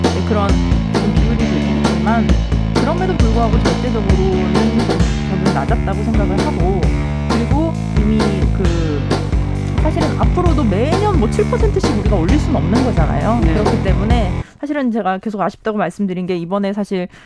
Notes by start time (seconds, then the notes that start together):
Already playing: F2
0.04 snare, crash
0.27 crash
0.49 F2, kick, crash
0.71 A1, kick, crash
0.94 snare, crash
1.17 D2, kick, crash
1.39 D2, crash
1.62 crash
1.84 snare, crash
2.07 crash
2.29 A1, kick, crash
2.52 A1, kick, crash
2.75 snare, crash
2.98 crash
3.19 A1, kick, crash
3.32 snare
3.43 crash
3.53 kick
3.65 snare, crash
3.87 crash
4.09 D2, kick, crash
4.32 D2, crash
4.54 snare, crash
4.78 A1, snare
4.89 snare
4.99 D2, kick, crash
5.45 snare, open hi-hat
5.69 D2, kick
5.92 open hi-hat
6.14 D2, kick
6.37 snare, open hi-hat
6.60 D2, kick
6.83 D2, kick, open hi-hat
7.29 snare, open hi-hat
7.51 A1, kick
7.74 open hi-hat
7.96 D2, kick
8.19 snare, open hi-hat
8.42 A1, kick
8.65 G1, kick, crash
9.10 snare, open hi-hat
9.32 G1, kick
9.55 open hi-hat
9.78 G1, kick
10.00 snare, open hi-hat
10.23 G1, kick
10.46 G1, kick, open hi-hat
10.91 snare, open hi-hat
11.14 D2, kick
11.37 open hi-hat
11.60 G1, kick
11.83 G1, snare, open hi-hat
12.05 F1, kick
12.29 F1, kick, crash
12.75 snare, open hi-hat
12.97 F1, kick
13.20 open hi-hat
13.42 F1, kick
13.55 snare
13.65 snare, open hi-hat
13.88 F1, kick
14.10 F1, kick, open hi-hat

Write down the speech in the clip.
네, 그런 지금 비율이 되긴 했지만 그럼에도 불구하고 절대적으로는 좀 저는 낮았다고 생각을 하고 그리고 이미 그 사실은 앞으로도 매년 뭐 7%씩 우리가 올릴 수는 없는 거잖아요. 네. 그렇기 때문에 사실은 제가 계속 아쉽다고 말씀드린 게 이번에 사실